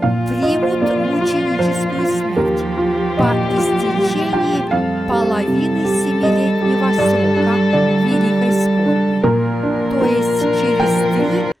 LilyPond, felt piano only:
\new Staff \with { instrumentName = "Felt piano" } { \time 3/4 \key bes \major \tempo 4 = 79 << { f''8 ees''16 c''16 d''4 c''4 | bes'4 ees''4. g''8 | f''2 ees''4 | d''4 d''4 r4 |
bes'2 g''4 | } \\ { bes,8 f'8 bes8 f'8 f8 f'8 | ees,8 f'8 bes,8 f'8 g8 f'8 | f,8 g'8 c8 g'8 g8 g'8 | g,8 d'8 d8 d'8 g8 d'8 |
bes,8 d'8 bes8 d'8 f8 d'8 | } >> }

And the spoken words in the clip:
примут мученическую смерть по истечении половины семилетнего срока великой скорби, то есть через три